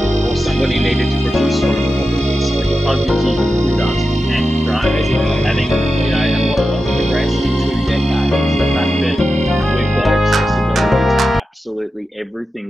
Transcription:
Already playing: G#3 D#4 F4 G4 A#4 D#5 F5 G5 D#6
0.03 G#1
0.30 F1 G4
0.46 G1 G#3 C4 F4
0.74 G#1 G3 G#3 C4 D#4 G4
0.90 C#2
1.17 G4
1.34 D#2 D#3 G#3 C#4 D#4 F4 G#4 C#5 C#6
1.60 C#2 F3 G#3 C#4 D#4 F4 C#5
1.76 C2 C#4 F4 A#4
2.06 A#1
2.20 C#2 G#4 A#4 D#5
2.50 A#1 C#5
2.64 G1 F4 G#4 C#5
3.08 G#1 G#2 G#3 C4 D#4 F4 A#4 C5 A#5 C6
3.35 C2 G#3 C4 D#4 F4 A#4
3.51 A#1
3.79 F3 A#3 C4 G4
3.94 G#1 A#3 C4 F4
4.22 C2 A#3 C4 G4
4.38 D#2
4.67 F4
4.82 G#1 G#2 D#3 F3 G#3 C4 D#4 F4 G4 C#5 D#5 C#6
5.10 C2 C3 D#4 F4 C5
5.18 C#5
5.26 G1 C3 F4 G#4
5.69 F1 D#3 G#3 A3 C#4 D#4 F4 A4 C#5 A5
5.75 A3
5.97 A1 C5
6.13 A1 A4 C#5
6.56 A#1 A#2 A#3 C#4 F4 G#4 C5 F5 A#5 C6
6.85 C2 C#3 G#3 A#3 C#4 F4 G#4 A#4 C5
7.02 A#1
7.31 C4 C#4 G4
7.45 C2
7.74 A#1
7.87 C#2 G#3 C#4 F4
8.31 D#2 D#3 F3 G#3 A#3 C#4 D#4 G#4 C#5 D#5 A#5 C#6
8.59 C#2 A#3 D#4 G#4 C#5
8.74 F2
9.18 D#2 C#3 D#3 F3 G3 A#3 C#4 D#4 F4 G4 C5 F5 G5 C6
9.46 C#2 F3 F4
9.61 G1 G#3 C4 C#4 G#4
10.04 G#1 G#2 G#3 C4 D#4 G#4 A#4 G5
10.10 C5
10.33 clap
10.48 A#1
10.75 G#3 A#3 D#4 E4 G4 A#4 D#5, clap
10.91 C2 C3 A#3 E4 G4 C5
11.05 A#3 E4 G4 A#4
11.19 clap
11.34 G1

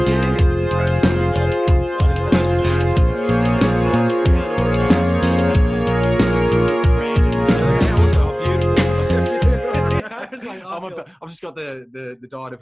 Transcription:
Already playing: F4 G#4 C5
0.06 C2, open hi-hat
0.23 closed hi-hat
0.39 F1, kick, closed hi-hat
0.71 F1, closed hi-hat
0.87 closed hi-hat
1.03 F1, snare, closed hi-hat
1.36 F1, closed hi-hat
1.52 closed hi-hat
1.68 F1, kick, closed hi-hat
2.00 F1, kick, closed hi-hat
2.16 closed hi-hat
2.32 F1, snare, closed hi-hat
2.64 F1, open hi-hat
2.81 closed hi-hat
2.97 A#1 A#3 G#4 C#5, kick, closed hi-hat
3.29 A#1, closed hi-hat
3.45 closed hi-hat
3.61 A#1, snare, closed hi-hat
3.93 A#2, closed hi-hat
4.10 closed hi-hat
4.26 F2, kick, closed hi-hat
4.58 A#1, closed hi-hat
4.74 closed hi-hat
4.90 F2, snare, closed hi-hat
5.22 F2, open hi-hat
5.39 closed hi-hat
5.55 A#1 A#4, kick, closed hi-hat
5.87 A#1, closed hi-hat
6.03 closed hi-hat
6.19 A#1, snare, closed hi-hat
6.52 A#1, closed hi-hat
6.68 closed hi-hat
6.84 A#1, kick, closed hi-hat
7.16 A#1, kick, closed hi-hat
7.32 closed hi-hat
7.49 A#1, snare, closed hi-hat
7.65 high tom
7.81 A#1, kick, snare, open hi-hat
7.97 closed hi-hat, mid tom
8.13 F1 F4 C5, kick, closed hi-hat
8.45 F1, closed hi-hat
8.62 closed hi-hat
8.77 F1, snare, clap, closed hi-hat
9.10 F2, closed hi-hat
9.26 closed hi-hat
9.42 C2, kick, closed hi-hat
9.74 F1, closed hi-hat
9.91 closed hi-hat

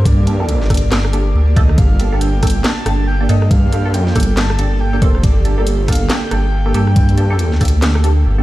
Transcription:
Already playing: G2 A#3 G4 A#4
0.05 D5, kick, closed hi-hat
0.27 A#3 D4 G4 A4, closed hi-hat
0.40 A#3 D4 G4 A4
0.49 closed hi-hat
0.61 snare
0.70 G1 A#3 D4 G4 A4, kick, cross-stick, open hi-hat
0.74 closed hi-hat
0.77 closed hi-hat
0.92 snare, clap, closed hi-hat
1.05 cross-stick
1.13 A#3 D4 G4 A4, closed hi-hat
1.35 D2
1.56 A#3 D4 G4 A4 D#5, kick, closed hi-hat
1.69 cross-stick
1.78 G1 A4 F5, kick, closed hi-hat
1.99 A#3 D4 G4 A4, closed hi-hat
2.12 A#3 D4 G4 A4
2.21 G5, closed hi-hat
2.43 A#3 D4 G4 A4, kick, cross-stick, open hi-hat
2.47 closed hi-hat
2.50 closed hi-hat
2.64 A5, snare, clap, closed hi-hat
2.86 G1 A#3 D4 G4 A4, cross-stick, closed hi-hat
3.07 G5
3.20 A#3 D4 G4 A4
3.29 G2 A#3 D4 G4 A4 D#5, closed hi-hat
3.42 cross-stick
3.50 F5, kick, closed hi-hat
3.72 A#3 D4 G4 A4, closed hi-hat
3.85 F#2 A#3 D4 G4 A4
3.93 G5, closed hi-hat
4.07 snare
4.15 G1 A#3 D4 G4 A4, kick, cross-stick, open hi-hat
4.20 closed hi-hat
4.23 closed hi-hat
4.37 A5, snare, clap, closed hi-hat
4.50 cross-stick
4.59 G1 A#3 D4 G4 A4, closed hi-hat
4.80 G5
4.93 A#3 D4 G4 A4
5.02 F1 A#3 D4 G4 A4 C5, kick, closed hi-hat
5.15 cross-stick
5.23 G1 D5, kick, closed hi-hat
5.45 A#3 D4 G4 A4, closed hi-hat
5.58 A#3 D4 G4 A4
5.67 closed hi-hat
5.88 A#3 D4 G4 A4 F5, kick, cross-stick, open hi-hat
5.92 closed hi-hat
5.95 closed hi-hat
6.10 G5, snare, clap, closed hi-hat
6.31 G1 A#3 D4 G4 A4, cross-stick, closed hi-hat
6.66 A#3 D4 G4 A4
6.74 G2 A#3 D4 G4 A4, closed hi-hat
6.87 cross-stick
6.96 kick, closed hi-hat
7.09 closed hi-hat
7.17 A#3 D4 G4 A4, closed hi-hat
7.30 A#3 D4 G4 A4
7.39 closed hi-hat
7.52 snare
7.61 D2 A#3 D4 G4 A4, kick, cross-stick, open hi-hat
7.65 closed hi-hat
7.68 closed hi-hat
7.82 snare, clap, closed hi-hat
7.95 cross-stick
8.04 A#3 D4 G4 A4, closed hi-hat
8.26 G1
8.38 A#3 D4 G4 A4

